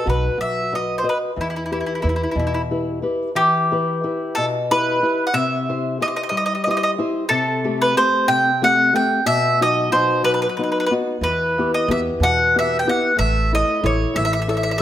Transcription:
Already playing: D#5
0.05 B1 F#4 B4 F#5
0.38 B1 F#3 E5
0.72 F#4 B4 D#5
0.98 C5
1.03 F#4 B4 D#5
1.09 B4
1.36 E2 E3
1.41 E4
1.50 E4
1.56 E4
1.66 E4
1.72 E4 G4 B4
1.81 E4
1.86 E4
1.95 E4
2.02 E2 E4 G4 B4
2.09 E4
2.16 E4
2.23 E4
2.31 B2 E4
2.36 E2 E4
2.47 E4
2.54 E4
2.71 E4 G4 B4
3.02 E4 G4 B4
3.35 E3 G4
3.72 E4 G4 B4
4.04 E4 G4 B4
4.35 B2 A4
4.71 E4 G4 B4
5.03 E4 G4 B4
5.27 F#5
5.33 C3 E5
5.69 E4 G4 C5
6.00 E4 G4 C5 D#5
6.08 D#5
6.16 D#5
6.23 D#5
6.29 G3 D#5
6.37 D#5
6.46 D#5
6.55 D#5
6.64 E4 G4 D#5
6.68 C5 D#5
6.77 D#5
6.83 D#5
6.98 E4 G4 C5
7.29 C3 A4
7.64 A3 C4 G4
7.82 B4
7.96 A3 C4 G4 C5
8.28 C3 G5
8.62 A3 C4 G4 F#5
8.94 A3 C4 G4 G5
9.26 B2 E5
9.61 F#3 D#4 F#4 D#5
9.92 B2 D#4 F#4 C5
10.23 F#3 B4
10.34 B4
10.42 B4
10.49 B4
10.57 B3 D#4 F#4 B4
10.63 B4
10.72 B4
10.80 B4
10.86 B4
10.91 B3 D#4 F#4
11.21 E2 E3 B4
11.58 B3 E4 G4
11.74 D#5
11.88 E2 B3 E4 G4 E5
12.20 E2 B2 F#5
12.55 B3 E4 G4 E5
12.79 G5
12.87 B3 E4 G4 F#5
13.17 A1 A3 E5
13.53 E4 A4 C#5 D#5
13.83 A1 E4 A4 C#5
14.14 A1 E3 E5
14.25 E5
14.33 E5
14.42 E5
14.48 E4 A4 C#5 E5
14.57 E5
14.63 E5
14.71 E5

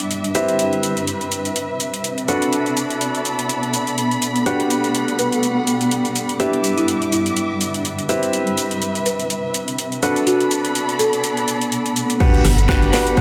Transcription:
Already playing: G3 D4 E4 G4 B4 E5 D6
0.00 closed hi-hat, shaker
0.11 closed hi-hat, shaker
0.24 closed hi-hat, shaker
0.35 C4 E4 G4 B4 E5, closed hi-hat, shaker
0.48 closed hi-hat, shaker
0.59 closed hi-hat, shaker
0.73 closed hi-hat
0.83 closed hi-hat, shaker
0.97 closed hi-hat, shaker
1.07 closed hi-hat, shaker
1.21 closed hi-hat, shaker
1.32 closed hi-hat, shaker
1.45 closed hi-hat, shaker
1.56 closed hi-hat, shaker
1.80 closed hi-hat, shaker
1.94 closed hi-hat, shaker
2.04 closed hi-hat, shaker
2.18 closed hi-hat, shaker
2.28 B3 D4 F#4 A4 B4 D5 F#5 B5, closed hi-hat, shaker
2.42 closed hi-hat, shaker
2.53 closed hi-hat, shaker
2.66 closed hi-hat, shaker
2.71 A4
2.77 closed hi-hat, shaker
2.90 closed hi-hat, shaker
3.01 closed hi-hat, shaker
3.15 closed hi-hat, shaker
3.25 D5, closed hi-hat, shaker
3.39 closed hi-hat, shaker
3.49 closed hi-hat, shaker
3.63 closed hi-hat
3.74 closed hi-hat, shaker
3.87 closed hi-hat, shaker
3.98 closed hi-hat, shaker
4.11 closed hi-hat, shaker
4.22 closed hi-hat, shaker
4.36 closed hi-hat, shaker
4.46 G3 D4 F#4 G4 B4 F#5, closed hi-hat, shaker
4.60 closed hi-hat
4.70 closed hi-hat, shaker
4.84 closed hi-hat, shaker
4.95 closed hi-hat, shaker
5.08 closed hi-hat, shaker
5.16 G3 B4, closed hi-hat, shaker
5.32 F#5, closed hi-hat, shaker
5.43 closed hi-hat, shaker
5.67 closed hi-hat, shaker
5.81 closed hi-hat, shaker
5.91 closed hi-hat, shaker
6.05 closed hi-hat, shaker
6.16 closed hi-hat, shaker
6.29 closed hi-hat, shaker
6.40 D4 E4 G4 B4 E5 D6, closed hi-hat, shaker
6.53 closed hi-hat
6.64 closed hi-hat, shaker
6.78 E4, closed hi-hat, shaker
6.88 closed hi-hat, shaker
7.02 closed hi-hat, shaker
7.12 E4, closed hi-hat, shaker
7.16 E5
7.26 closed hi-hat, shaker
7.37 closed hi-hat, shaker
7.61 closed hi-hat, shaker
7.74 closed hi-hat, shaker
7.85 closed hi-hat, shaker
7.99 closed hi-hat, shaker
8.09 C4 E4 G4 B4 E5, closed hi-hat, shaker
8.23 closed hi-hat, shaker
8.33 closed hi-hat, shaker
8.47 closed hi-hat
8.57 closed hi-hat, shaker
8.71 closed hi-hat, shaker
8.82 closed hi-hat, shaker
8.95 closed hi-hat, shaker
9.06 B4, closed hi-hat, shaker
9.20 closed hi-hat, shaker
9.30 closed hi-hat, shaker
9.54 closed hi-hat, shaker
9.68 closed hi-hat, shaker
9.78 closed hi-hat, shaker
9.92 closed hi-hat, shaker
10.03 B3 D4 F#4 A4 B4 D5 F#5 B5, closed hi-hat, shaker
10.16 closed hi-hat, shaker
10.27 F#4 A4, closed hi-hat, shaker
10.40 closed hi-hat, shaker
10.51 closed hi-hat, shaker
10.65 closed hi-hat, shaker
10.75 closed hi-hat, shaker
10.89 closed hi-hat, shaker
10.99 A4 D5, closed hi-hat, shaker
11.13 closed hi-hat, shaker
11.24 closed hi-hat, shaker
11.37 closed hi-hat, shaker
11.48 closed hi-hat, shaker
11.61 closed hi-hat, shaker
11.72 closed hi-hat, shaker
11.86 closed hi-hat, shaker
11.96 closed hi-hat, shaker
12.10 closed hi-hat, shaker
12.20 D4 F#4 G4 B4 F#5 B5, kick, closed hi-hat, crash, impact, shaker
12.34 closed hi-hat
12.43 G1 B4, cross-stick, open hi-hat, shaker
12.58 closed hi-hat, shaker
12.69 D4 F#4 G4 B4 F#5, kick, snare, closed hi-hat, shaker
12.82 G1, closed hi-hat, shaker
12.93 D4 F#4 G4 B4 F#5, snare, open hi-hat, shaker
13.07 closed hi-hat, shaker
13.17 D4 F#4 G4 B4 F#5, kick, closed hi-hat, shaker

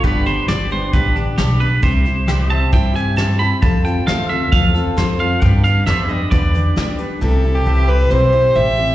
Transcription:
0.03 G1 G2 D3 G3 B3 D4 G4 B4 D5, kick, closed hi-hat
0.26 G3 B3 D4 G4 C5, closed hi-hat
0.48 G1 G3 B3 D4 G4 D5, snare, closed hi-hat
0.71 G3 B3 D4 G4 C5
0.93 A1 G2 D3 G3 B3 D4 G4 B4, kick, closed hi-hat
1.16 G3 B3 D4 G4, closed hi-hat
1.38 B1 G3 B3 D4 G4, snare, closed hi-hat
1.60 G3 B3 D4 G4 B4
1.82 C2 C3 G3 C4 E4 G4 C5, kick, closed hi-hat
2.05 C4 E4 G4, closed hi-hat
2.27 G3 C4 E4 G4 B4 D5, snare, closed hi-hat
2.49 C4 E4 G4 C5 A5
2.55 E5
2.72 G2 C3 G3 C4 E4 G4 G5, kick, closed hi-hat
2.94 C4 E4 G4 G#5, closed hi-hat
3.16 G3 C4 E4 G4 A5, snare, closed hi-hat
3.39 C4 E4 G4 B5
3.62 F2 F3 C4 F4 A4 A5, kick, closed hi-hat
3.85 C4 F4 A4 G5, closed hi-hat
4.07 D2 F3 C4 F4 A4 C5 E5 F5, snare, closed hi-hat
4.29 C4 F4 A4 E5 F5
4.52 E2 F3 C4 F4 A4 F5, kick, closed hi-hat
4.74 C4 F4 A4, closed hi-hat
4.97 F2 F3 C4 F4 A4 C5, snare, closed hi-hat
5.19 C4 F4 A4 F5
5.42 G2 D3 G3 B3 D4 B4 G5, kick, closed hi-hat
5.64 G3 B3 D4 B4 F5, closed hi-hat
5.86 F2 G3 B3 D4 A4 B4 C5 D5 E5, snare, closed hi-hat
6.09 G3 B3 D4 B4 D#5
6.13 G4
6.31 E2 G2 D3 G3 B3 D4 B4 D5, kick, closed hi-hat
6.53 G3 B3 D4 B4, closed hi-hat
6.76 D2 G3 B3 D4 B4, snare, closed hi-hat
6.99 G3 B3 D4 B4
7.21 C2 C3 G3 C4 E4 G4 A4
7.44 C4 E4 G4
7.55 G4
7.66 C2 G3 C4 E4 G4 B4 E5
7.88 C4 E4 G4 B4 C5
8.10 B1 C3 G3 C4 E4 G4 C5
8.33 C4 E4 G4
8.55 A1 G3 C4 E4 G4 E5
8.78 C4 E4 G4

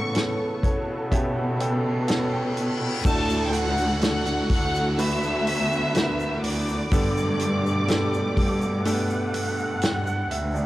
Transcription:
Already playing: A2 C#3 E3 B3 C#4 A4 C#6
0.13 B3 C#4 A4, snare, closed hi-hat
0.63 B2 C#5, kick, closed hi-hat
1.11 B3 C#4 G4 E5, kick, closed hi-hat, reverse cymbal
1.35 F#5
1.60 B3 C#4 A4 G5, closed hi-hat
2.08 B3 C#4 A4 A5, snare, closed hi-hat
2.33 G5
2.57 closed hi-hat
3.05 D2 A2 D3 A3 D4 F#4 A4 A5, kick, crash, downlifter, shaker
3.30 shaker
3.47 G5
3.53 F#5 F#6, hi-hat pedal, open hi-hat, shaker
3.78 open hi-hat, shaker
4.01 A3 D4 F#4 A4 F#5 F#6, snare, hi-hat pedal, open hi-hat, shaker
4.25 hi-hat pedal, shaker
4.49 D2 F#5 F#6, kick, hi-hat pedal, open hi-hat
4.75 shaker
4.98 A3 B3 D4 F#4 B4 E5 E6, hi-hat pedal, open hi-hat, shaker
5.23 shaker
5.47 hi-hat pedal, open hi-hat, shaker
5.72 shaker
5.94 A3 D4 F#4 A#4, snare, hi-hat pedal, open hi-hat, shaker
6.02 B4
6.20 shaker
6.43 D2 D5 D6, hi-hat pedal, open hi-hat
6.69 shaker
6.91 G2 B2 D3 A3 B3 D4 G4 A4, kick, hi-hat pedal, open hi-hat, shaker
7.17 shaker
7.39 hi-hat pedal, open hi-hat, shaker
7.66 shaker
7.88 B3 D4 G4 A4, snare, hi-hat pedal, open hi-hat, shaker
8.14 shaker
8.37 G2, kick, hi-hat pedal, open hi-hat
8.62 shaker
8.84 A3 D4 G4 A4 F#5, hi-hat pedal, open hi-hat, shaker
8.92 B3
9.10 shaker
9.34 G2, hi-hat pedal, open hi-hat, shaker
9.59 shaker
9.82 G5, snare, hi-hat pedal, open hi-hat, shaker
10.07 F#5, shaker
10.30 D2 E5, hi-hat pedal, open hi-hat
10.54 D5, shaker

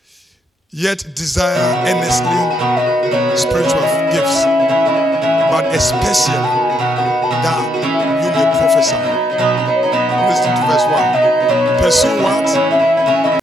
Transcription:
1.38 C#5
1.55 B2 D#3 B3 F#4 D#5
1.73 B2 D#3 B3 F#4 F#5
1.81 D#3 B3 F#4
1.98 D#3 B3 F#4
2.07 B2 D#3 B3 F#4 F#5
2.24 B2 D#3 B3 F#4 A5
2.33 D#3 B3 F#4
2.42 G#5
2.50 D#3 B3 F#4
2.59 B2 D#3 B3 F#4 F#5
2.77 B2 D#3 B3 F#4 D#5
2.86 D#3 B3 F#4
3.03 D#3 B3 F#4
3.11 B2 D#3 B3 F#4 C#5
3.29 B2 D#3 B3 F#4
3.37 D#3 B3 F#4
3.48 B4
3.55 D#3 B3 F#4
3.64 A2 E3 C#4 E4 C#5
3.81 A2 E3 C#4 E4 D#5
3.90 E3 C#4 E4
4.07 E3 C#4 E4
4.16 A2 E3 C#4 E4 C#5
4.33 A2 E3 C#4 E4 E5
4.42 E3 C#4 E4
4.59 E3 C#4 E4
4.69 A2 E3 C#4 E4 E5
4.85 A2 E3 C#4 E4 D#5
4.94 E3 C#4 E4
5.12 E3 C#4 E4
5.22 A2 E3 C#4 E4 E5
5.38 A2 E3 C#4 E4
5.47 E3 C#4 E4
5.58 C#5
5.64 E3 C#4 E4
5.73 B2 D#3 B3 F#4 D#5
5.91 B2 D#3 B3 F#4 F#5
5.99 D#3 B3 F#4
6.16 D#3 B3 F#4
6.25 B2 D#3 B3 F#4 F#5
6.43 B2 D#3 B3 F#4 A5
6.51 D#3 B3 F#4
6.62 G#5
6.69 D#3 B3 F#4
6.79 B2 D#3 B3 F#4 F#5
6.96 B2 D#3 B3 F#4 F#5
7.05 D#3 B3 F#4
7.22 D#3 B3 F#4 A5
7.31 B2 D#3 B3 F#4 G#5
7.48 B2 D#3 B3 F#4
7.57 D#3 B3 F#4
7.74 D#3 B3 F#4
7.82 A2 E3 C#4 E4
7.93 E5
7.99 A2 E3 C#4 E4 D#5
8.07 E3 C#4 E4
8.25 E3 C#4 E4
8.34 A2 E3 C#4 E4 E5
8.51 A2 E3 C#4 E4 E5
8.59 E3 C#4 E4
8.77 E3 C#4 E4
8.86 B2 F#3 B3 D#4 D#5
9.03 B2 F#3 B3 D#4
9.12 F#3 B3 D#4
9.30 F#3 B3 D#4
9.38 B2 F#3 B3 D#4
9.57 B2 F#3 B3 D#4
9.66 F#3 B3 D#4
9.75 C#5
9.83 F#3 B3 D#4
9.92 B2 F#3 B3 D#4 D#5
10.09 B2 F#3 B3 D#4 F#5
10.18 F#3 B3 D#4
10.35 F#3 B3 D#4
10.44 B2 F#3 B3 D#4 F#5
10.61 B2 F#3 B3 D#4 A5
10.70 F#3 B3 D#4
10.80 G#5
10.87 F#3 B3 D#4
10.96 B2 F#3 B3 D#4 F#5
11.13 B2 F#3 B3 D#4 D#5
11.22 F#3 B3 D#4
11.40 F#3 B3 D#4
11.49 B2 F#3 B3 D#4 C#5
11.66 B2 F#3 B3 D#4
11.74 F#3 B3 D#4
11.85 B4
11.92 F#3 B3 D#4
12.01 A2 E3 C#4 E4 C#5
12.17 A2 E3 C#4 E4 D#5
12.26 E3 C#4 E4
12.44 E3 C#4 E4
12.53 A2 E3 C#4 E4 C#5
12.71 A2 E3 C#4 E4 E5
12.79 E3 C#4 E4
12.97 E3 C#4 E4
13.06 A2 E3 C#4 E4 E5
13.24 A2 E3 C#4 E4 D#5
13.32 E3 C#4 E4

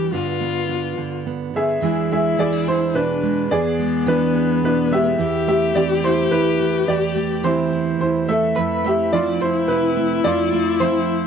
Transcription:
Already playing: E2 G3 D4 G4
0.12 G2 D3 B3 D4 F4
0.41 B3
0.69 D4
0.97 D3
1.26 B3
1.54 D3 G#4 E5
1.81 E2 E3 G#3 D4 E4 G#4
2.11 G#3 G#4 E5
2.38 E3 B3 G#4 D5
2.53 D4
2.67 E4 G#4 C5
2.94 B2 D4 B4
3.23 G#3
3.51 E2 B3 G#4 D5
3.79 G#3
4.06 E3 D4 B4
4.35 G#4
4.62 B2 D4 B4
4.91 G#3 G4 E5
5.18 E2 E4 G4
5.47 A3 G4 E5
5.75 E3 C4 G4 D5
6.04 E4 C5
6.31 E2 E4 B4
6.59 A3
6.87 E2 E4 G4 D5
7.16 A3
7.43 E3 C4 E4 C5
7.72 E4
8.00 E2 E4 C5
8.28 A3 A4 E5
8.56 F2 E4 B4
8.84 A3 G4 E5
9.13 F3 C4 F4 D5
9.40 E4 C5
9.68 C3 E4 B4
9.96 A3
10.24 F2 F4 D5
10.52 A3
10.80 F3 C4 E4 C5

